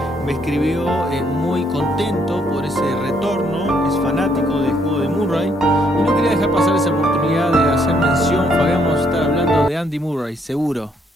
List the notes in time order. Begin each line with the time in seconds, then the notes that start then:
Already playing: E1 E2 C5 G5 C6
0.25 A#3 C4 G4
0.56 A#3 C4 G4
0.86 F2 A4 F5 A5
1.19 A3 C4 F4
1.49 A3 C4 F4
1.79 G1 G2 A#4 G5 A#5
2.12 G3 A#3 F4
2.46 G3 A#3 F4
2.76 G3 A#3 F4 C5 C6
3.08 G3 A#3 F4
3.39 G3 A#3 F4
3.65 F#2 D6
3.69 F#1 D5 A5
4.02 A3 C4 D4
4.35 A3 C4 D4
4.67 G2
4.99 G3 A#3 D4
5.31 G3 A#3 D4
5.61 G1 G2 A#4 G5 A#5
5.95 E3 A#3 D4
6.08 C5 C6
6.26 E3 A#3 D4
6.57 G2 C#5 A5 C#6
6.90 E3 A3 E4
7.03 D5 D6
7.21 E3 A3 E4
7.53 F1 F2 E5 E6
7.87 F3 A3 D4
8.02 F5 F6
8.19 F3 A3 D4
8.50 F3 A3 D4 F4 D5 F5
8.85 F3 A3 D4
9.18 F3 A3 D4
9.44 G1 G2 A5
9.49 A4 E5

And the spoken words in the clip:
me escribió eh, muy contento por ese retorno, es fanático del juego de Murray. Y no quería dejar pasar esa oportunidad de hacer mención, Fabián, vamos a estar hablando de Andy Murray, seguro.